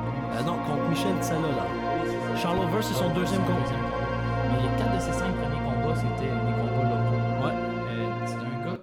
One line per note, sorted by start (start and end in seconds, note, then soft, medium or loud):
0.03 2.92 A#1 medium
0.03 2.93 A#1 soft
0.03 0.25 A#2 medium
0.03 2.93 A#2 soft
0.03 1.50 C#4 medium
0.03 2.93 A#4 soft
0.03 2.93 C5 soft
0.03 2.93 F5 soft
0.03 5.49 C6 soft
0.40 0.62 A#3 soft
0.77 0.99 A#3 soft
0.77 2.93 C5 soft
0.77 5.50 G6 soft
1.13 1.35 A#2 medium
1.50 1.72 A#2 soft
1.50 2.24 F4 medium
1.87 2.09 A#2 soft
2.23 2.45 A#2 medium
2.23 2.97 D#4 medium
2.60 2.82 A#2 soft
2.96 8.76 A#1 soft
2.96 8.76 A#1 medium
2.96 3.18 A#2 medium
2.96 8.76 A#2 soft
2.96 4.41 C#4 medium
2.96 5.85 A#4 soft
2.96 5.12 C5 soft
2.96 5.88 C5 soft
2.96 8.76 F5 soft
3.33 3.55 A#3 soft
3.69 3.91 A#3 soft
4.06 4.28 A#2 medium
4.43 4.65 A#2 soft
4.43 5.16 C4 medium
4.80 5.02 A#2 soft
5.17 5.38 A#2 medium
5.17 5.90 A#3 medium
5.17 7.32 F6 soft
5.53 5.75 A#2 soft
5.89 6.12 A#2 medium
5.89 7.33 A3 medium
5.89 8.76 C5 soft
5.89 8.76 F6 soft
5.89 8.76 C7 soft
6.26 6.48 A#3 soft
6.62 6.85 A#3 soft
6.62 8.76 F#4 soft
6.62 8.76 F5 soft
6.99 7.21 A#2 medium
7.35 7.57 A#2 soft
7.35 8.76 F4 medium
7.73 7.95 A#2 soft
8.09 8.31 A#2 soft
8.45 8.67 A#2 soft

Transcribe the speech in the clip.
lui aussi. Euh, non, contre Michel Tsala, Laurent. Ah oui, c'est ça. Charles Over, c'est son deuxième combat. deuxième combat. Mais il y a quatre de ses cinq premiers combats, c'était des combats locaux. Ouais. Euh, c'est un gars